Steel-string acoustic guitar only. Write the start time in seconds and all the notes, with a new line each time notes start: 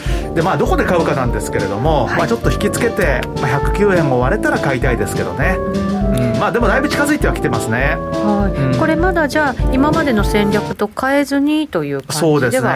0.38 D4 F4 A4
0.99 D4 F4 A4
1.59 A#3 D4 F4
2.18 A#3 D4 F4
2.77 A#3 D4 G4
3.36 A#3 D4 G4
3.95 A3 D4 E4
4.54 A3 C#4 E4
5.14 G3 A#3 D4
5.74 G3 A#3 D4
6.34 G#3 B3 E4
6.93 G#3 B3 E4
7.53 A3 C#4 E4
8.12 A3 C#4 E4
8.72 A3 D4 F4
9.33 A3 D4 F4
9.94 A3 D4 F4
10.51 A3 D4 F4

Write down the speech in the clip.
でまあどこで買うかなんですけれども、はい。まあちょっと引きつけて、まあ、109円を割れたら買いたいですけどね。うん。まあでもだいぶ近づいてはきてますね。はい、うん。これまだじゃあ、今までの戦略と変えずにという感じではそうですね。